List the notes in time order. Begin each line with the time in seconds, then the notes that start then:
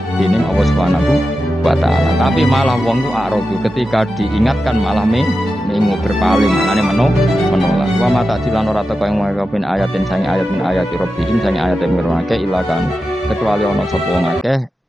0.03 F#2 F#3 F#4 F#5
0.37 E2 E3 E4 E5
0.48 D2 D3 D4 D5
0.83 C#2 C#3 C#4 C#5
0.94 D2 D3 D4 D5
1.40 E2 B3 G4
1.63 C#3 C#5
1.75 D3 D5
1.86 E3 C#4 A4 E5
2.09 G3 G5
2.31 G1 B3 G4 B5
2.54 C#4 C#6
2.78 A1 B3 D4 F#4 B5
3.25 A3 A5
3.72 A1 C#4 A4
3.84 B3 B5
3.95 A3 A5
4.07 G3 G5
4.18 D2 F#3 D4 B4 F#5
4.30 E3 E5
4.42 D3 D5
4.55 E3 E5
4.65 F#3 D4 A4 F#5
4.88 A3 A5
5.11 F#2 B3 B5
5.45 A3 A5
5.57 E2 C#4 G4
5.80 F#3 F#5
5.90 G3 G5
6.02 C#2 A3 E4 A5
6.25 C#4 C#6
6.46 D2 D4 E4 F#4 E6
6.80 D4 D6
6.93 B1 D4 G4
7.15 D3 D5
7.27 E3 E5
7.37 G1 F#3 F#5
7.60 G3 G5
7.84 A1 F#3 C#4 G4 F#5
8.07 E3 E5
8.32 D2 E3 D4 F#4 E5
8.81 D3 D4 F#4 D5
9.77 B1 D4 F#4 D5 B5
10.00 B1 B5
10.12 E4 C#5
10.24 B1 D4 B4 B5
10.48 B1 B5
10.58 C#4 A4
10.70 B1 D4 B4 B5
10.93 B1 B5
11.05 E4 C#5
11.17 C#2 F#4 A#5
11.40 C#2 A#5
11.51 D#4 B4
11.62 C#2 C#4 E4 A#4 A#5
11.86 C#2 A#5
11.99 B3 G#4
12.08 D2 B3 D4 F#4 B5
12.32 D2 B5
12.44 D4 B4
12.54 D2 F#4 A4 F#5 D6
12.77 D2 D6
12.89 G4 E5
13.00 D2 F#4 D5 D6
13.23 D2 D6
13.35 E4 C#5
13.45 D2 F#4 A4 D5 D6
13.68 D2 D6
13.80 G4 E5
13.91 E2 G4 C#6
14.13 E2 C#6
14.26 F#4 D5
14.35 E2 E4 C#5 C#6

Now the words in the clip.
dening Allah Subhanahu wa taala. Tapi malah wong ku tuh ketika diingatkan malah me mengu berpaling maknane meno menolak. Wa mata cilan ora teko yang ayat ayatin sangi ayat min ayati rabbihim sangi ayat pengiranake ila kanu. Kecuali ana sapa wong akeh